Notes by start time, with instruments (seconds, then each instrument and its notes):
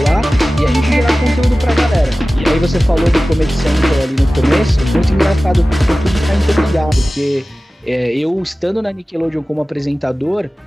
Already playing: detuned saw bass D2
0.06 clean electric guitar D4, kick, closed hi-hat
0.23 clean electric guitar D5, snare, closed hi-hat
0.32 kick, snare
0.40 detuned saw bass D2, clean electric guitar A4, snare, closed hi-hat
0.57 clean electric guitar D5, kick, closed hi-hat
0.66 snare
0.74 clean electric guitar A4, closed hi-hat
0.83 snare
0.92 detuned saw bass D2, clean electric guitar D4, closed hi-hat
1.00 snare
1.09 detuned saw bass D2, clean electric guitar A4, snare, closed hi-hat
1.17 snare
1.26 clean electric guitar D4, snare, closed hi-hat
1.43 detuned saw bass D2, kick, closed hi-hat
1.52 closed hi-hat
1.60 closed hi-hat
1.69 snare
1.78 snare, closed hi-hat
1.86 snare
1.95 kick, snare, closed hi-hat
2.03 snare
2.12 closed hi-hat
2.21 snare
2.28 detuned saw bass F1, kick, closed hi-hat
2.38 snare
2.46 snare, closed hi-hat
2.54 snare
2.63 closed hi-hat
2.73 snare
2.80 kick, closed hi-hat
2.97 snare, closed hi-hat
3.06 kick, snare
3.15 snare, closed hi-hat
3.32 kick, closed hi-hat
3.41 snare
3.49 closed hi-hat
3.58 snare
3.66 detuned saw bass C2, snare, closed hi-hat
3.74 snare, closed hi-hat
3.83 snare, closed hi-hat
3.92 snare, closed hi-hat
4.00 snare, closed hi-hat
4.18 detuned saw bass D2, kick, closed hi-hat
4.27 closed hi-hat
4.35 closed hi-hat
4.43 snare
4.52 snare, closed hi-hat
4.62 snare
4.69 kick, closed hi-hat
4.77 snare
4.86 closed hi-hat
4.95 snare
5.03 detuned saw bass D2, kick, closed hi-hat
5.12 snare
5.20 snare, closed hi-hat
5.29 snare
5.38 closed hi-hat
5.55 detuned saw bass D2, kick, closed hi-hat
5.72 snare, closed hi-hat
5.81 kick, snare, closed hi-hat
5.89 snare, closed hi-hat
6.06 detuned saw bass D2, kick, snare, closed hi-hat
6.15 snare, closed hi-hat
6.23 snare, closed hi-hat
6.32 snare
6.41 snare, closed hi-hat
6.49 snare, closed hi-hat
6.58 snare, closed hi-hat
6.66 snare, closed hi-hat
6.75 closed hi-hat
6.92 detuned saw bass D1, kick, crash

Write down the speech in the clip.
lá, e a gente gerar conteúdo pra galera. E aí você falou do Comedy Central ali no começo, muito engraçado ver como tudo tá interligado, porque é, eu estando na Nickelodeon como apresentador,